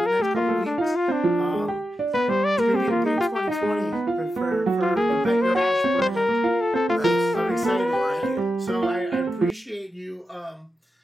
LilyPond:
<<
  \new Staff \with { instrumentName = "Trumpet" } { \time 4/4 \key bes \major \tempo 4 = 202 bes'8 g'8 f'4 d'8 ees'8 f'8 d'8~ | d'4. r4. b'8 c''8 | d''8 bes'8 g'8 f'8 ees'8 f'8 g'8 ees'8~ | ees'4. r2 r8 |
f'8 aes'4 bes'8 c''8 des''4. | c''8 bes'4. a'8 a'8 f'8 bes'8~ | bes'8 g'8 f'8 a'8 b'2 | r1 | }
  \new Staff \with { instrumentName = "Grand piano" } { \time 4/4 \key bes \major r8 <a a'>8 <bes bes'>8 <a a'>4 <f' f''>4 <c' c''>8 | <f f'>4 <aes aes'>8 <g' g''>4 <d' d''>8 <b b'>8 <g g'>8~ | <g g'>8 <bes bes'>8 <c' c''>8 <bes bes'>4 <g' g''>4 <ees' ees''>8 | <aes aes'>4 <ces' ces''>8 <f' f''>4 <ces' ces''>8 <a a'>8 <ges ges'>8~ |
<ges ges'>8 <bes bes'>8 <des' des''>8 <bes bes'>4 <ges' ges''>4 <c' c''>8 | <g g'>4 <bes bes'>8 <f' f''>4 <c' c''>8 <a a'>8 <f f'>8~ | <f f'>8 <a a'>8 <bes bes'>8 <ces' ces''>4 <g' g''>4 <c' c''>8 | <g g'>4 <bes bes'>8 <f' f''>4 <c' c''>8 <a a'>8 <f f'>8 | }
>>